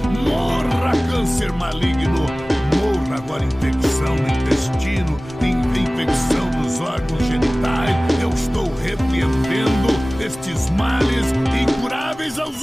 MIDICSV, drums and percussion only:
0, 0, Header, 1, 2, 480
1, 0, Start_track
1, 0, Tempo, 447761
1, 39, Time_signature, 4, 2, 24, 8
1, 13410, End_track
2, 0, Start_track
2, 0, Title_t, "Drums"
2, 39, Note_on_c, 9, 42, 65
2, 146, Note_off_c, 9, 42, 0
2, 157, Note_on_c, 9, 42, 51
2, 264, Note_off_c, 9, 42, 0
2, 275, Note_on_c, 9, 42, 56
2, 279, Note_on_c, 9, 38, 107
2, 382, Note_off_c, 9, 42, 0
2, 386, Note_off_c, 9, 38, 0
2, 400, Note_on_c, 9, 42, 92
2, 507, Note_off_c, 9, 42, 0
2, 519, Note_on_c, 9, 42, 85
2, 626, Note_off_c, 9, 42, 0
2, 638, Note_on_c, 9, 42, 51
2, 745, Note_off_c, 9, 42, 0
2, 758, Note_on_c, 9, 46, 78
2, 865, Note_off_c, 9, 46, 0
2, 997, Note_on_c, 9, 42, 78
2, 999, Note_on_c, 9, 38, 124
2, 1104, Note_off_c, 9, 42, 0
2, 1107, Note_off_c, 9, 38, 0
2, 1118, Note_on_c, 9, 42, 56
2, 1225, Note_off_c, 9, 42, 0
2, 1235, Note_on_c, 9, 42, 73
2, 1342, Note_off_c, 9, 42, 0
2, 1357, Note_on_c, 9, 42, 64
2, 1464, Note_off_c, 9, 42, 0
2, 1480, Note_on_c, 9, 42, 89
2, 1587, Note_off_c, 9, 42, 0
2, 1598, Note_on_c, 9, 42, 58
2, 1705, Note_off_c, 9, 42, 0
2, 1719, Note_on_c, 9, 42, 49
2, 1826, Note_off_c, 9, 42, 0
2, 1839, Note_on_c, 9, 42, 86
2, 1946, Note_off_c, 9, 42, 0
2, 1959, Note_on_c, 9, 42, 66
2, 2066, Note_off_c, 9, 42, 0
2, 2078, Note_on_c, 9, 42, 54
2, 2185, Note_off_c, 9, 42, 0
2, 2195, Note_on_c, 9, 42, 58
2, 2302, Note_off_c, 9, 42, 0
2, 2321, Note_on_c, 9, 42, 88
2, 2428, Note_off_c, 9, 42, 0
2, 2440, Note_on_c, 9, 42, 82
2, 2547, Note_off_c, 9, 42, 0
2, 2558, Note_on_c, 9, 42, 54
2, 2665, Note_off_c, 9, 42, 0
2, 2679, Note_on_c, 9, 42, 73
2, 2680, Note_on_c, 9, 38, 95
2, 2786, Note_off_c, 9, 42, 0
2, 2787, Note_off_c, 9, 38, 0
2, 2918, Note_on_c, 9, 42, 78
2, 2920, Note_on_c, 9, 38, 127
2, 3025, Note_off_c, 9, 42, 0
2, 3027, Note_off_c, 9, 38, 0
2, 3039, Note_on_c, 9, 42, 57
2, 3146, Note_off_c, 9, 42, 0
2, 3155, Note_on_c, 9, 42, 75
2, 3262, Note_off_c, 9, 42, 0
2, 3277, Note_on_c, 9, 42, 61
2, 3384, Note_off_c, 9, 42, 0
2, 3401, Note_on_c, 9, 42, 87
2, 3508, Note_off_c, 9, 42, 0
2, 3518, Note_on_c, 9, 42, 61
2, 3625, Note_off_c, 9, 42, 0
2, 3639, Note_on_c, 9, 42, 46
2, 3746, Note_off_c, 9, 42, 0
2, 3759, Note_on_c, 9, 42, 80
2, 3866, Note_off_c, 9, 42, 0
2, 3879, Note_on_c, 9, 42, 66
2, 3986, Note_off_c, 9, 42, 0
2, 3997, Note_on_c, 9, 42, 52
2, 4105, Note_off_c, 9, 42, 0
2, 4114, Note_on_c, 9, 42, 58
2, 4118, Note_on_c, 9, 38, 105
2, 4221, Note_off_c, 9, 42, 0
2, 4226, Note_off_c, 9, 38, 0
2, 4241, Note_on_c, 9, 42, 87
2, 4348, Note_off_c, 9, 42, 0
2, 4360, Note_on_c, 9, 42, 82
2, 4467, Note_off_c, 9, 42, 0
2, 4477, Note_on_c, 9, 42, 52
2, 4585, Note_off_c, 9, 42, 0
2, 4598, Note_on_c, 9, 46, 75
2, 4599, Note_on_c, 9, 42, 75
2, 4659, Note_off_c, 9, 42, 0
2, 4659, Note_on_c, 9, 42, 63
2, 4706, Note_off_c, 9, 46, 0
2, 4719, Note_off_c, 9, 42, 0
2, 4719, Note_on_c, 9, 42, 53
2, 4779, Note_off_c, 9, 42, 0
2, 4779, Note_on_c, 9, 42, 42
2, 4838, Note_off_c, 9, 42, 0
2, 4838, Note_on_c, 9, 42, 78
2, 4840, Note_on_c, 9, 38, 123
2, 4945, Note_off_c, 9, 42, 0
2, 4947, Note_off_c, 9, 38, 0
2, 4959, Note_on_c, 9, 42, 56
2, 5066, Note_off_c, 9, 42, 0
2, 5075, Note_on_c, 9, 42, 75
2, 5182, Note_off_c, 9, 42, 0
2, 5198, Note_on_c, 9, 42, 62
2, 5305, Note_off_c, 9, 42, 0
2, 5321, Note_on_c, 9, 42, 89
2, 5428, Note_off_c, 9, 42, 0
2, 5438, Note_on_c, 9, 42, 59
2, 5546, Note_off_c, 9, 42, 0
2, 5560, Note_on_c, 9, 42, 66
2, 5667, Note_off_c, 9, 42, 0
2, 5680, Note_on_c, 9, 42, 69
2, 5787, Note_off_c, 9, 42, 0
2, 5800, Note_on_c, 9, 42, 64
2, 5907, Note_off_c, 9, 42, 0
2, 5918, Note_on_c, 9, 42, 51
2, 6025, Note_off_c, 9, 42, 0
2, 6036, Note_on_c, 9, 42, 59
2, 6143, Note_off_c, 9, 42, 0
2, 6162, Note_on_c, 9, 42, 89
2, 6269, Note_off_c, 9, 42, 0
2, 6280, Note_on_c, 9, 42, 84
2, 6387, Note_off_c, 9, 42, 0
2, 6398, Note_on_c, 9, 42, 51
2, 6505, Note_off_c, 9, 42, 0
2, 6518, Note_on_c, 9, 42, 73
2, 6519, Note_on_c, 9, 38, 95
2, 6626, Note_off_c, 9, 38, 0
2, 6626, Note_off_c, 9, 42, 0
2, 6757, Note_on_c, 9, 42, 81
2, 6759, Note_on_c, 9, 38, 123
2, 6865, Note_off_c, 9, 42, 0
2, 6867, Note_off_c, 9, 38, 0
2, 6879, Note_on_c, 9, 42, 56
2, 6986, Note_off_c, 9, 42, 0
2, 6995, Note_on_c, 9, 42, 75
2, 7102, Note_off_c, 9, 42, 0
2, 7117, Note_on_c, 9, 42, 62
2, 7224, Note_off_c, 9, 42, 0
2, 7240, Note_on_c, 9, 42, 90
2, 7347, Note_off_c, 9, 42, 0
2, 7357, Note_on_c, 9, 42, 60
2, 7465, Note_off_c, 9, 42, 0
2, 7479, Note_on_c, 9, 42, 48
2, 7586, Note_off_c, 9, 42, 0
2, 7599, Note_on_c, 9, 42, 84
2, 7706, Note_off_c, 9, 42, 0
2, 7719, Note_on_c, 9, 42, 68
2, 7826, Note_off_c, 9, 42, 0
2, 7838, Note_on_c, 9, 42, 52
2, 7945, Note_off_c, 9, 42, 0
2, 7956, Note_on_c, 9, 42, 57
2, 7960, Note_on_c, 9, 38, 103
2, 8063, Note_off_c, 9, 42, 0
2, 8067, Note_off_c, 9, 38, 0
2, 8082, Note_on_c, 9, 42, 85
2, 8189, Note_off_c, 9, 42, 0
2, 8200, Note_on_c, 9, 42, 82
2, 8308, Note_off_c, 9, 42, 0
2, 8318, Note_on_c, 9, 42, 54
2, 8425, Note_off_c, 9, 42, 0
2, 8439, Note_on_c, 9, 46, 80
2, 8546, Note_off_c, 9, 46, 0
2, 8678, Note_on_c, 9, 42, 80
2, 8680, Note_on_c, 9, 38, 118
2, 8785, Note_off_c, 9, 42, 0
2, 8787, Note_off_c, 9, 38, 0
2, 8799, Note_on_c, 9, 42, 58
2, 8907, Note_off_c, 9, 42, 0
2, 8916, Note_on_c, 9, 42, 78
2, 9023, Note_off_c, 9, 42, 0
2, 9038, Note_on_c, 9, 42, 61
2, 9145, Note_off_c, 9, 42, 0
2, 9160, Note_on_c, 9, 42, 84
2, 9268, Note_off_c, 9, 42, 0
2, 9278, Note_on_c, 9, 42, 59
2, 9385, Note_off_c, 9, 42, 0
2, 9399, Note_on_c, 9, 42, 48
2, 9506, Note_off_c, 9, 42, 0
2, 9519, Note_on_c, 9, 42, 84
2, 9626, Note_off_c, 9, 42, 0
2, 9639, Note_on_c, 9, 42, 67
2, 9746, Note_off_c, 9, 42, 0
2, 9758, Note_on_c, 9, 42, 53
2, 9865, Note_off_c, 9, 42, 0
2, 9875, Note_on_c, 9, 42, 57
2, 9983, Note_off_c, 9, 42, 0
2, 10001, Note_on_c, 9, 42, 88
2, 10108, Note_off_c, 9, 42, 0
2, 10120, Note_on_c, 9, 42, 84
2, 10227, Note_off_c, 9, 42, 0
2, 10238, Note_on_c, 9, 42, 51
2, 10345, Note_off_c, 9, 42, 0
2, 10358, Note_on_c, 9, 42, 70
2, 10359, Note_on_c, 9, 38, 92
2, 10465, Note_off_c, 9, 42, 0
2, 10466, Note_off_c, 9, 38, 0
2, 10597, Note_on_c, 9, 42, 80
2, 10599, Note_on_c, 9, 38, 123
2, 10704, Note_off_c, 9, 42, 0
2, 10706, Note_off_c, 9, 38, 0
2, 10719, Note_on_c, 9, 42, 57
2, 10826, Note_off_c, 9, 42, 0
2, 10836, Note_on_c, 9, 42, 79
2, 10943, Note_off_c, 9, 42, 0
2, 10957, Note_on_c, 9, 42, 62
2, 11064, Note_off_c, 9, 42, 0
2, 11080, Note_on_c, 9, 42, 85
2, 11187, Note_off_c, 9, 42, 0
2, 11198, Note_on_c, 9, 42, 60
2, 11305, Note_off_c, 9, 42, 0
2, 11319, Note_on_c, 9, 42, 47
2, 11426, Note_off_c, 9, 42, 0
2, 11439, Note_on_c, 9, 42, 85
2, 11546, Note_off_c, 9, 42, 0
2, 11559, Note_on_c, 9, 42, 66
2, 11666, Note_off_c, 9, 42, 0
2, 11677, Note_on_c, 9, 42, 54
2, 11784, Note_off_c, 9, 42, 0
2, 11795, Note_on_c, 9, 42, 58
2, 11799, Note_on_c, 9, 38, 107
2, 11902, Note_off_c, 9, 42, 0
2, 11906, Note_off_c, 9, 38, 0
2, 11921, Note_on_c, 9, 42, 88
2, 12028, Note_off_c, 9, 42, 0
2, 12040, Note_on_c, 9, 42, 84
2, 12147, Note_off_c, 9, 42, 0
2, 12158, Note_on_c, 9, 42, 52
2, 12265, Note_off_c, 9, 42, 0
2, 12279, Note_on_c, 9, 46, 80
2, 12280, Note_on_c, 9, 42, 76
2, 12339, Note_off_c, 9, 42, 0
2, 12339, Note_on_c, 9, 42, 61
2, 12387, Note_off_c, 9, 46, 0
2, 12400, Note_off_c, 9, 42, 0
2, 12400, Note_on_c, 9, 42, 52
2, 12460, Note_off_c, 9, 42, 0
2, 12460, Note_on_c, 9, 42, 42
2, 12518, Note_off_c, 9, 42, 0
2, 12518, Note_on_c, 9, 42, 77
2, 12521, Note_on_c, 9, 38, 124
2, 12626, Note_off_c, 9, 42, 0
2, 12628, Note_off_c, 9, 38, 0
2, 12640, Note_on_c, 9, 42, 57
2, 12747, Note_off_c, 9, 42, 0
2, 12756, Note_on_c, 9, 42, 76
2, 12863, Note_off_c, 9, 42, 0
2, 12878, Note_on_c, 9, 42, 61
2, 12986, Note_off_c, 9, 42, 0
2, 13001, Note_on_c, 9, 42, 88
2, 13108, Note_off_c, 9, 42, 0
2, 13119, Note_on_c, 9, 42, 60
2, 13226, Note_off_c, 9, 42, 0
2, 13240, Note_on_c, 9, 42, 63
2, 13347, Note_off_c, 9, 42, 0
2, 13360, Note_on_c, 9, 42, 66
2, 13410, Note_off_c, 9, 42, 0
2, 13410, End_track
0, 0, End_of_file